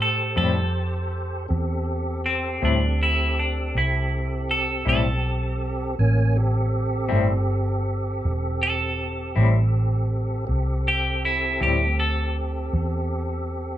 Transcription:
Already playing: fingered electric bass A2, tonewheel organ G4 A4 C5
0.02 clean electric guitar A4
0.36 fingered electric bass F2, clean electric guitar A2 G3 C4 E4 A4
1.48 fingered electric bass E2, tonewheel organ C4 G4 A4
2.26 clean electric guitar C4
2.62 fingered electric bass D2, clean electric guitar A2 G3 C4 D4 E4
3.03 clean electric guitar E4
3.39 clean electric guitar D4
3.75 fingered electric bass C2, clean electric guitar E4
4.51 clean electric guitar A4
4.85 fingered electric bass B1, clean electric guitar A2 G3 C4 E4 A4
5.99 fingered electric bass A1, tonewheel organ A#3 C#4 G#5
6.36 tonewheel organ C4 G4 A4
7.09 fingered electric bass G1, clean electric guitar A2 G3 C4 E4
8.25 fingered electric bass E1
8.63 clean electric guitar A4
9.36 fingered electric bass A1, clean electric guitar A2 G3 C4 E4
10.47 fingered electric bass C2, tonewheel organ C4 G4 A4
10.88 clean electric guitar G4
11.25 clean electric guitar E4
11.60 fingered electric bass D2, clean electric guitar A2 G3 C4 E4 G4
12.00 clean electric guitar A4
12.73 fingered electric bass E2

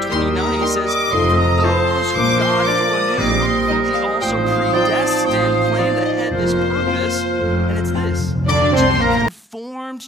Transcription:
Already playing: oboe G4
0.09 double bass section D#2, cello section D#2, french horn section G3 D#4, bassoon G3, clarinet A#4, violin section C6, flute section D#6
0.35 violin section A#5
0.59 viola section G3 D#4, violin section G4 A#4 C6, oboe D#5
0.87 violin section D6
1.11 double bass section F1, timpani F2, cello section F2, bassoon F3, french horn section A3 D#4, clarinet A4, violin section C6
1.39 violin section A#5
1.63 viola section C4 D#4, violin section F4 A4 A5, oboe C5
1.89 violin section C6
2.15 double bass section A#1, cello section A#2, timpani A#2, french horn section A#3 D4, clarinet A#4, violin section D6, flute section D6
2.40 violin section C6
2.65 viola section A#3 D4, violin section F4 A#4 D6, oboe D5
2.92 violin section D#6
3.16 double bass section A#1, cello section A#2, timpani A#2, bassoon G3, french horn section C4 D#4, oboe A#4, clarinet C5, violin section D6, flute section D#6
3.43 violin section C6
3.68 viola section G3 D#4, violin section D#4 C5 D#5
3.94 violin section F5
4.21 double bass section A1, cello section A2, bassoon F3, french horn section C4 D#4, oboe C5, violin section G5
4.46 violin section F5
4.73 viola section F3 D#4, violin section F4 C5 G5, oboe D5
4.99 violin section A5
5.25 double bass section A1, cello section A2, oboe C5, violin section G5
5.38 violin section F5
5.65 violin section D#5
5.77 viola section F3 D#4, french horn section C4 D#4, violin section F4 C5 F5, oboe D5
6.04 violin section D#5
6.18 violin section D5
6.30 double bass section F1, timpani F2, cello section F2, french horn section A#3 F4, clarinet A#4, violin section C5, oboe C5, flute section F6
6.86 viola section F3 C4, violin section F4 A#4
7.40 double bass section F1, cello section F2, timpani F2, french horn section A3 F4, clarinet A4
7.48 timpani F2
7.56 timpani F2
7.64 timpani F2
7.72 timpani F2
7.79 timpani F2
7.87 timpani F2
7.94 timpani F2, viola section F3 C4, violin section F4 A4
8.03 timpani F2
8.10 timpani F2
8.18 timpani F2
8.27 timpani F2
8.35 timpani F2
8.42 timpani F2
8.47 double bass section D2, cello section D3, bassoon D4, viola section D4, french horn section D4, violin section D5 D6, trumpet D5, clarinet D5, flute section A#5, oboe D6
8.72 double bass section C2, cello section C3, bassoon C4, viola section C4, french horn section C4, violin section C5 C6, trumpet C5, clarinet C5, flute section A5, oboe C6
9.00 double bass section A#1, cello section A#2, bassoon A#3, viola section A#3, french horn section A#3, violin section A#4 A#5, trumpet A#4, clarinet A#4, flute section F5, oboe A#5

